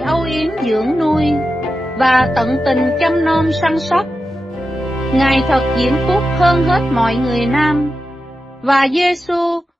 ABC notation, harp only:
X:1
M:4/4
L:1/8
Q:1/4=98
K:C
V:1 name="Harp"
(3[C,Cc] C G (3c G C (3F,, C F (3A c F | (3F,, D F (3A d F (3G,, D F (3B d F | [C,CEGcg]8- | [C,CEGcg]8 |]